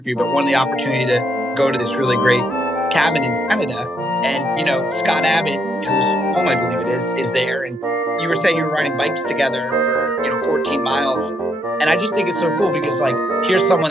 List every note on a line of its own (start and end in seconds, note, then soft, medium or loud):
0.15 0.61 A#2 soft
0.15 0.64 F3 soft
0.15 1.12 D4 soft
0.15 1.13 A#4 soft
0.15 0.50 A#5 medium
0.52 0.64 A5 medium
0.62 1.10 D3 soft
0.62 1.08 A#3 soft
0.62 0.77 G5 medium
0.76 0.85 F5 soft
0.86 1.11 D#5 soft
1.09 1.56 A2 soft
1.09 1.33 C4 soft
1.09 1.59 C4 soft
1.09 1.59 C5 soft
1.09 1.80 F5 soft
1.34 1.44 A3 soft
1.57 2.02 G2 soft
1.57 2.05 A#3 soft
1.57 2.04 D4 soft
1.57 1.82 A4 soft
1.80 2.03 G4 soft
2.03 2.50 D#2 medium
2.03 2.52 G3 soft
2.03 2.53 D#4 soft
2.03 2.52 G4 soft
2.03 2.41 C6 medium
2.39 2.49 A#5 soft
2.49 2.99 E2 medium
2.49 2.99 C4 soft
2.49 3.00 C4 soft
2.49 3.02 A4 soft
2.49 2.73 A5 medium
2.74 3.00 G5 medium
2.98 3.47 F2 soft
2.98 3.50 A#3 soft
2.98 3.47 D4 soft
2.98 3.47 A#4 soft
2.98 3.72 F5 medium
3.48 3.96 F2 soft
3.48 3.73 A3 soft
3.48 3.72 C4 soft
3.48 3.59 C5 soft
3.73 3.96 D5 soft
3.96 4.88 A#2 soft
3.96 4.10 D3 soft
3.96 5.39 F3 soft
3.96 4.94 A#4 soft
3.96 4.30 A#5 medium
4.09 4.22 F3 soft
4.21 4.35 A#3 soft
4.33 4.46 D4 soft
4.33 4.43 A5 medium
4.43 4.57 A#3 soft
4.43 4.58 G5 medium
4.56 4.70 F3 soft
4.56 4.67 F5 soft
4.68 4.82 D3 soft
4.68 4.93 D#5 medium
4.80 4.92 F3 soft
4.91 5.38 A2 soft
4.91 5.06 F3 soft
4.91 5.41 C5 soft
4.91 5.62 F5 medium
5.05 5.18 A3 soft
5.17 5.30 C4 soft
5.29 5.39 A3 soft
5.38 5.85 G2 soft
5.38 5.54 D#3 soft
5.38 5.85 G3 soft
5.38 5.86 A#4 soft
5.53 5.66 G3 soft
5.64 5.78 A#3 soft
5.76 5.87 D#4 soft
5.85 6.35 D#2 medium
5.85 6.34 G3 soft
5.85 6.09 D#4 soft
5.85 6.36 A#4 soft
5.85 6.24 A5 medium
6.12 6.35 D4 soft
6.22 6.34 G5 medium
6.32 6.82 F2 soft
6.32 6.82 F3 soft
6.32 6.83 C4 soft
6.32 6.85 A4 soft
6.32 6.70 F5 medium
6.72 6.82 C5 soft
6.83 7.57 A#2 soft
6.83 7.56 F3 soft
6.83 7.28 D4 soft
6.83 7.57 A#4 medium
6.83 7.58 A#4 soft
7.33 7.60 G4 soft
7.58 7.82 F4 soft
7.82 7.93 A#2 soft
7.82 8.06 D4 soft
7.82 8.20 A#4 medium
7.82 8.79 D5 soft
7.82 8.06 F5 soft
8.06 8.17 A#2 soft
8.06 8.29 D4 soft
8.06 8.30 F5 soft
8.19 8.29 A4 medium
8.29 8.40 A#2 soft
8.29 8.53 D4 soft
8.29 8.35 G4 medium
8.29 8.53 F5 soft
8.44 8.54 F4 medium
8.53 8.64 A#2 soft
8.53 8.77 D4 soft
8.53 8.66 D#4 medium
8.53 8.77 F5 soft
8.77 8.88 A2 soft
8.77 9.01 C4 soft
8.77 9.47 F4 medium
8.77 9.26 C5 soft
8.77 9.00 F5 soft
9.01 9.11 A2 soft
9.01 9.24 C4 soft
9.01 9.23 F5 soft
9.23 9.35 G2 soft
9.23 9.47 A#3 soft
9.23 9.72 A#4 medium
9.23 9.46 D#5 soft
9.48 9.58 G2 soft
9.48 9.70 A#3 soft
9.48 9.70 D#5 soft
9.70 9.81 D#2 medium
9.70 9.93 A#3 medium
9.70 10.09 C5 medium
9.70 10.17 D#5 medium
9.70 9.94 D#5 soft
9.94 10.05 D#2 medium
9.94 10.17 A#3 soft
9.94 10.16 D#5 soft
10.07 10.20 A#4 medium
10.17 10.28 E2 soft
10.17 10.41 A#3 soft
10.17 10.41 A4 medium
10.17 10.40 C5 soft
10.17 10.66 C5 medium
10.41 10.52 E2 soft
10.41 10.65 A#3 soft
10.41 10.66 G4 medium
10.41 10.65 C5 soft
10.65 10.76 F2 medium
10.65 10.88 A#3 soft
10.65 11.14 F4 medium
10.65 11.39 D5 soft
10.65 10.88 D5 soft
10.89 11.01 F2 soft
10.89 11.13 A#3 soft
10.89 11.13 D5 soft
11.13 11.26 F2 soft
11.13 11.38 A3 soft
11.13 11.20 D#4 medium
11.13 11.36 C5 soft
11.27 11.40 F4 soft
11.37 11.50 F2 soft
11.37 11.62 A3 soft
11.37 11.50 G4 medium
11.37 11.61 C5 soft
11.51 11.64 A4 medium
11.62 11.74 A#2 soft
11.62 11.86 A#3 soft
11.62 12.02 A#4 medium
11.62 11.85 D5 soft
11.62 12.08 D5 medium
11.86 11.98 A#2 soft
11.86 12.09 A#3 soft
11.86 12.09 D5 soft
12.00 12.13 A4 medium
12.10 12.22 A#2 soft
12.10 12.33 A#3 soft
12.10 12.25 G4 medium
12.10 12.60 A#4 medium
12.10 12.33 D5 soft
12.23 12.36 F4 medium
12.33 12.46 A#2 soft
12.33 12.56 A#3 soft
12.33 12.61 D#4 medium
12.33 12.58 D5 soft
12.57 12.69 A2 medium
12.57 12.81 C4 soft
12.57 13.31 F4 medium
12.57 13.07 C5 medium
12.57 12.82 C5 soft
12.81 12.93 A2 medium
12.81 13.04 C4 soft
12.81 13.06 C5 soft
13.05 13.17 G2 medium
13.05 13.28 A#3 soft
13.05 13.52 D#5 medium
13.05 13.28 D#5 soft
13.28 13.40 G2 soft
13.28 13.52 A#3 soft
13.28 13.52 A4 medium
13.28 13.52 D#5 soft
13.53 13.64 A#2 medium
13.53 13.76 A#3 medium
13.53 13.78 G4 medium
13.53 13.83 D5 medium
13.53 13.75 F5 medium
13.75 13.83 A#2 soft
13.75 13.83 A#3 soft
13.75 13.83 A#4 medium
13.75 13.83 F5 soft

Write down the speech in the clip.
for you, but wanted the opportunity to go to this really great cabin in Canada. And, you know, Scott Abbott, whose home I believe it is, is there. And you were saying you were riding bikes together for, you know, 14 miles. And I just think it's so cool because like here's someone